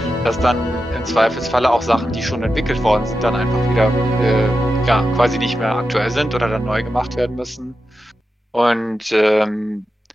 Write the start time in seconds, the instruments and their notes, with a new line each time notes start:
Already playing: double bass section E1, cello section E2, ambient pad E4 B4 E5, violin section A4 C#5 B5 E6 F#6, celesta E6
0.04 viola section B3 E4, taiko low-mid
0.21 taiko low-mid
0.38 double bass section E1, cello section E2, viola section B3 E4, violin section A4 C#5, taiko
0.73 viola section B3 E4
0.90 taiko
1.07 double bass section E1, cello section E2, viola section B3 E4, violin section G4 B4
1.42 viola section B3 E4, taiko
1.76 double bass section E1, cello section E2, viola section B3 E4
1.93 taiko high
2.10 viola section B3 E4, taiko low-mid
2.28 taiko low
2.44 double bass section B1, cello section B2, violin section B3 B4 B5, viola section C#4 F#4, ambient pad C#4 C#5 F#5, taiko low, impact
3.15 violin section C#6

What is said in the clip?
dass dann im Zweifelsfalle auch Sachen, die schon entwickelt worden sind, dann einfach wieder äh, ja quasi nicht mehr aktuell sind oder dann neu gemacht werden müssen. Und ähm,